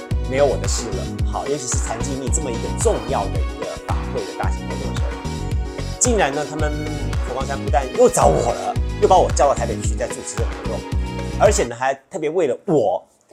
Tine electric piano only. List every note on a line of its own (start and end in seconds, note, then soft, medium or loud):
0.11 0.48 B3 loud
0.11 0.48 D#4 medium
0.11 0.48 F#4 medium
0.11 0.49 B4 loud
0.51 0.89 B3 medium
0.51 0.89 D#4 medium
0.51 0.89 F#4 medium
0.51 0.89 B4 medium
0.92 1.29 B3 medium
0.92 1.29 D#4 medium
0.92 1.30 F#4 medium
0.92 1.30 G#4 medium
1.32 1.47 B3 medium
1.32 1.47 D#4 medium
1.32 1.48 F#4 medium
1.32 1.48 G#4 medium
1.73 2.24 C#4 medium
1.73 2.24 D#4 medium
1.73 2.24 F#4 medium
1.73 2.24 A#4 loud
2.27 2.64 C#4 loud
2.27 2.65 D#4 medium
2.27 2.65 F#4 medium
2.27 2.65 A#5 loud
2.67 3.05 C#4 medium
2.67 3.05 D#4 medium
2.67 3.05 F#4 medium
2.67 3.05 A#5 medium
3.08 3.46 C#4 medium
3.08 3.46 D#4 medium
3.08 3.46 F#4 medium
3.08 3.46 G#4 medium
3.49 3.64 C#4 medium
3.49 3.64 D#4 medium
3.49 3.64 F#4 medium
3.49 3.64 G#4 medium
3.89 4.40 C#4 medium
3.89 4.40 D#4 medium
3.89 4.40 F#4 medium
3.89 4.40 A#5 medium
4.43 4.81 C#4 loud
4.43 4.81 D#4 medium
4.43 4.81 F#4 medium
4.43 4.81 A#5 loud
4.83 5.21 C#4 medium
4.83 5.21 D#4 medium
4.83 5.21 F#4 medium
4.83 5.22 A#5 medium
5.24 5.62 C#4 medium
5.24 5.62 D#4 medium
5.24 5.62 F#4 medium
5.24 5.62 G#4 medium
5.65 5.80 C#4 medium
5.65 5.80 D#4 medium
5.65 5.80 F#4 medium
5.65 5.80 G#4 medium
6.05 6.56 C#4 medium
6.05 6.56 D#4 medium
6.05 6.57 F#4 medium
6.05 6.57 A#4 medium
6.59 6.97 B3 medium
6.59 6.97 D#4 medium
6.59 6.97 F#4 medium
6.59 6.97 A#4 loud
7.00 7.37 B3 medium
7.00 7.37 D#4 medium
7.00 7.38 F#4 medium
7.00 7.38 A#4 medium
7.40 7.78 B3 medium
7.40 7.78 D#4 medium
7.40 7.78 F#4 medium
7.40 7.78 G#4 medium
7.81 7.96 B3 medium
7.81 7.96 D#4 medium
7.81 7.96 F#4 medium
7.81 7.97 G#4 medium
8.22 8.72 B3 medium
8.22 8.73 D#4 medium
8.22 8.73 F#4 medium
8.22 8.73 A#4 loud
8.76 9.13 B3 loud
8.76 9.13 D#4 medium
8.76 9.13 F#4 medium
8.76 9.14 B4 loud
9.16 9.54 B3 medium
9.16 9.54 D#4 medium
9.16 9.54 F#4 medium
9.16 9.54 B4 medium
9.57 9.94 B3 medium
9.57 9.94 D#4 medium
9.57 9.95 F#4 medium
9.57 9.95 G#4 medium
9.97 10.12 B3 medium
9.97 10.12 D#4 medium
9.97 10.13 F#4 medium
9.97 10.13 G#4 medium
10.38 10.89 C#4 medium
10.38 10.89 D#4 medium
10.38 10.89 F#4 medium
10.38 10.89 A#4 loud
10.92 11.29 C#4 medium
10.92 11.29 D#4 medium
10.92 11.30 F#4 medium
10.92 11.30 A#5 loud
11.32 11.70 C#4 medium
11.32 11.70 D#4 medium
11.32 11.70 F#4 medium
11.32 11.70 A#5 medium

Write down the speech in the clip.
没有我的事了。好，尤其是禅寂密这么一个重要的一个法会的大型活动的时候，竟然呢，他们佛光山不但又找我了，又把我叫到台北去再主持这个活动，而且呢，还特别为了我。